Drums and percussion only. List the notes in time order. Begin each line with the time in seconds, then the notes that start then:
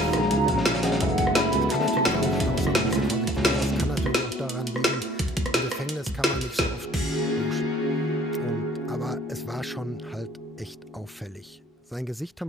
0.05 snare
0.13 cross-stick, closed hi-hat
0.22 snare
0.31 closed hi-hat
0.48 kick, closed hi-hat
0.57 snare
0.65 snare, closed hi-hat
0.74 snare, closed hi-hat
0.83 snare, closed hi-hat, open hi-hat
0.92 snare, closed hi-hat
1.00 kick, closed hi-hat
1.08 closed hi-hat
1.18 kick, closed hi-hat
1.27 cross-stick
1.35 snare, closed hi-hat
1.52 closed hi-hat
1.70 closed hi-hat
1.80 snare
1.87 closed hi-hat
1.97 cross-stick
2.05 snare, closed hi-hat
2.14 cross-stick
2.23 closed hi-hat, open hi-hat
2.31 snare
2.40 kick, closed hi-hat
2.57 kick, closed hi-hat
2.67 cross-stick
2.75 snare, closed hi-hat
2.85 snare
2.92 cross-stick, closed hi-hat
3.01 snare
3.09 closed hi-hat
3.27 kick, closed hi-hat
3.36 snare
3.45 snare, closed hi-hat
3.49 snare, closed hi-hat
3.54 snare, closed hi-hat
3.58 snare, closed hi-hat
3.62 closed hi-hat, open hi-hat
3.72 snare
3.80 kick, closed hi-hat
3.97 kick, closed hi-hat
4.06 cross-stick
4.14 snare, closed hi-hat
4.32 closed hi-hat
4.49 closed hi-hat
4.67 closed hi-hat
4.76 cross-stick
4.84 snare, closed hi-hat
4.93 cross-stick
5.02 open hi-hat
5.19 kick, closed hi-hat
5.28 closed hi-hat
5.37 kick, closed hi-hat
5.46 cross-stick, closed hi-hat
5.54 snare, closed hi-hat
5.72 cross-stick, closed hi-hat
5.89 closed hi-hat
6.06 kick, closed hi-hat
6.24 snare, closed hi-hat
6.33 kick
6.41 open hi-hat
6.59 kick, snare
6.94 kick, crash